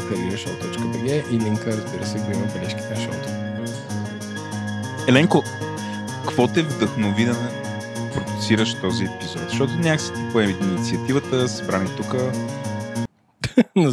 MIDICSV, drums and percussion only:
0, 0, Header, 1, 2, 480
1, 0, Start_track
1, 0, Key_signature, -5, "minor"
1, 0, Tempo, 625000
1, 1069, Time_signature, 4, 2, 24, 8
1, 10026, End_track
2, 0, Start_track
2, 0, Title_t, "Drums"
2, 0, Note_on_c, 9, 69, 45
2, 77, Note_off_c, 9, 69, 0
2, 118, Note_on_c, 9, 69, 46
2, 195, Note_off_c, 9, 69, 0
2, 231, Note_on_c, 9, 69, 34
2, 308, Note_off_c, 9, 69, 0
2, 355, Note_on_c, 9, 69, 70
2, 432, Note_off_c, 9, 69, 0
2, 474, Note_on_c, 9, 69, 40
2, 551, Note_off_c, 9, 69, 0
2, 599, Note_on_c, 9, 69, 46
2, 676, Note_off_c, 9, 69, 0
2, 712, Note_on_c, 9, 69, 36
2, 789, Note_off_c, 9, 69, 0
2, 830, Note_on_c, 9, 69, 73
2, 907, Note_off_c, 9, 69, 0
2, 955, Note_on_c, 9, 69, 40
2, 1031, Note_off_c, 9, 69, 0
2, 1076, Note_on_c, 9, 69, 50
2, 1153, Note_off_c, 9, 69, 0
2, 1188, Note_on_c, 9, 69, 33
2, 1264, Note_off_c, 9, 69, 0
2, 1317, Note_on_c, 9, 69, 65
2, 1394, Note_off_c, 9, 69, 0
2, 1434, Note_on_c, 9, 69, 38
2, 1511, Note_off_c, 9, 69, 0
2, 1552, Note_on_c, 9, 69, 49
2, 1629, Note_off_c, 9, 69, 0
2, 1670, Note_on_c, 9, 69, 39
2, 1747, Note_off_c, 9, 69, 0
2, 1794, Note_on_c, 9, 69, 65
2, 1871, Note_off_c, 9, 69, 0
2, 1911, Note_on_c, 9, 69, 45
2, 1988, Note_off_c, 9, 69, 0
2, 2027, Note_on_c, 9, 69, 46
2, 2104, Note_off_c, 9, 69, 0
2, 2155, Note_on_c, 9, 69, 39
2, 2231, Note_off_c, 9, 69, 0
2, 2272, Note_on_c, 9, 69, 67
2, 2348, Note_off_c, 9, 69, 0
2, 2395, Note_on_c, 9, 69, 41
2, 2472, Note_off_c, 9, 69, 0
2, 2512, Note_on_c, 9, 69, 57
2, 2588, Note_off_c, 9, 69, 0
2, 2817, Note_on_c, 9, 69, 72
2, 2872, Note_off_c, 9, 69, 0
2, 2872, Note_on_c, 9, 69, 43
2, 2948, Note_off_c, 9, 69, 0
2, 2993, Note_on_c, 9, 69, 51
2, 3070, Note_off_c, 9, 69, 0
2, 3111, Note_on_c, 9, 69, 34
2, 3187, Note_off_c, 9, 69, 0
2, 3237, Note_on_c, 9, 69, 67
2, 3313, Note_off_c, 9, 69, 0
2, 3354, Note_on_c, 9, 69, 37
2, 3430, Note_off_c, 9, 69, 0
2, 3471, Note_on_c, 9, 69, 52
2, 3548, Note_off_c, 9, 69, 0
2, 3590, Note_on_c, 9, 69, 32
2, 3667, Note_off_c, 9, 69, 0
2, 3710, Note_on_c, 9, 69, 67
2, 3787, Note_off_c, 9, 69, 0
2, 3829, Note_on_c, 9, 69, 45
2, 3906, Note_off_c, 9, 69, 0
2, 3954, Note_on_c, 9, 69, 46
2, 4030, Note_off_c, 9, 69, 0
2, 4075, Note_on_c, 9, 69, 37
2, 4151, Note_off_c, 9, 69, 0
2, 4190, Note_on_c, 9, 69, 75
2, 4267, Note_off_c, 9, 69, 0
2, 4310, Note_on_c, 9, 69, 46
2, 4386, Note_off_c, 9, 69, 0
2, 4434, Note_on_c, 9, 69, 51
2, 4511, Note_off_c, 9, 69, 0
2, 4554, Note_on_c, 9, 69, 35
2, 4631, Note_off_c, 9, 69, 0
2, 4669, Note_on_c, 9, 69, 69
2, 4746, Note_off_c, 9, 69, 0
2, 4792, Note_on_c, 9, 69, 37
2, 4855, Note_off_c, 9, 69, 0
2, 4855, Note_on_c, 9, 69, 32
2, 4915, Note_off_c, 9, 69, 0
2, 4915, Note_on_c, 9, 69, 47
2, 4976, Note_off_c, 9, 69, 0
2, 4976, Note_on_c, 9, 69, 23
2, 5035, Note_off_c, 9, 69, 0
2, 5035, Note_on_c, 9, 69, 32
2, 5112, Note_off_c, 9, 69, 0
2, 5149, Note_on_c, 9, 69, 69
2, 5226, Note_off_c, 9, 69, 0
2, 5271, Note_on_c, 9, 69, 41
2, 5348, Note_off_c, 9, 69, 0
2, 5395, Note_on_c, 9, 69, 50
2, 5472, Note_off_c, 9, 69, 0
2, 5516, Note_on_c, 9, 69, 34
2, 5593, Note_off_c, 9, 69, 0
2, 5626, Note_on_c, 9, 69, 70
2, 5703, Note_off_c, 9, 69, 0
2, 5754, Note_on_c, 9, 69, 39
2, 5831, Note_off_c, 9, 69, 0
2, 5869, Note_on_c, 9, 69, 45
2, 5946, Note_off_c, 9, 69, 0
2, 5993, Note_on_c, 9, 69, 41
2, 6070, Note_off_c, 9, 69, 0
2, 6110, Note_on_c, 9, 69, 69
2, 6187, Note_off_c, 9, 69, 0
2, 6236, Note_on_c, 9, 69, 40
2, 6313, Note_off_c, 9, 69, 0
2, 6353, Note_on_c, 9, 69, 47
2, 6430, Note_off_c, 9, 69, 0
2, 6467, Note_on_c, 9, 69, 34
2, 6544, Note_off_c, 9, 69, 0
2, 6588, Note_on_c, 9, 69, 71
2, 6665, Note_off_c, 9, 69, 0
2, 6712, Note_on_c, 9, 69, 37
2, 6789, Note_off_c, 9, 69, 0
2, 6836, Note_on_c, 9, 69, 51
2, 6913, Note_off_c, 9, 69, 0
2, 6951, Note_on_c, 9, 69, 32
2, 7028, Note_off_c, 9, 69, 0
2, 7072, Note_on_c, 9, 69, 64
2, 7149, Note_off_c, 9, 69, 0
2, 7196, Note_on_c, 9, 69, 41
2, 7273, Note_off_c, 9, 69, 0
2, 7314, Note_on_c, 9, 69, 43
2, 7390, Note_off_c, 9, 69, 0
2, 7432, Note_on_c, 9, 69, 35
2, 7509, Note_off_c, 9, 69, 0
2, 7548, Note_on_c, 9, 69, 69
2, 7624, Note_off_c, 9, 69, 0
2, 7671, Note_on_c, 9, 69, 41
2, 7748, Note_off_c, 9, 69, 0
2, 7795, Note_on_c, 9, 69, 44
2, 7871, Note_off_c, 9, 69, 0
2, 7909, Note_on_c, 9, 69, 37
2, 7986, Note_off_c, 9, 69, 0
2, 8033, Note_on_c, 9, 69, 69
2, 8109, Note_off_c, 9, 69, 0
2, 8157, Note_on_c, 9, 69, 40
2, 8234, Note_off_c, 9, 69, 0
2, 8272, Note_on_c, 9, 69, 51
2, 8349, Note_off_c, 9, 69, 0
2, 8396, Note_on_c, 9, 69, 37
2, 8473, Note_off_c, 9, 69, 0
2, 8512, Note_on_c, 9, 69, 74
2, 8588, Note_off_c, 9, 69, 0
2, 8632, Note_on_c, 9, 69, 43
2, 8709, Note_off_c, 9, 69, 0
2, 8753, Note_on_c, 9, 69, 45
2, 8830, Note_off_c, 9, 69, 0
2, 8875, Note_on_c, 9, 69, 30
2, 8934, Note_off_c, 9, 69, 0
2, 8934, Note_on_c, 9, 69, 24
2, 8994, Note_off_c, 9, 69, 0
2, 8994, Note_on_c, 9, 69, 65
2, 9055, Note_off_c, 9, 69, 0
2, 9055, Note_on_c, 9, 69, 16
2, 9111, Note_off_c, 9, 69, 0
2, 9111, Note_on_c, 9, 69, 36
2, 9188, Note_off_c, 9, 69, 0
2, 9234, Note_on_c, 9, 69, 43
2, 9311, Note_off_c, 9, 69, 0
2, 9356, Note_on_c, 9, 69, 35
2, 9433, Note_off_c, 9, 69, 0
2, 9474, Note_on_c, 9, 69, 62
2, 9551, Note_off_c, 9, 69, 0
2, 9588, Note_on_c, 9, 69, 46
2, 9665, Note_off_c, 9, 69, 0
2, 9710, Note_on_c, 9, 69, 47
2, 9787, Note_off_c, 9, 69, 0
2, 9831, Note_on_c, 9, 69, 37
2, 9907, Note_off_c, 9, 69, 0
2, 9951, Note_on_c, 9, 69, 69
2, 10026, Note_off_c, 9, 69, 0
2, 10026, End_track
0, 0, End_of_file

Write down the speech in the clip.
careershow.bg и линка, разбира се, го има в бележките на шоуто. Еленко, какво те вдъхнови да продуцираш този епизод? Защото някакси ти поеми инициативата, събрани тук на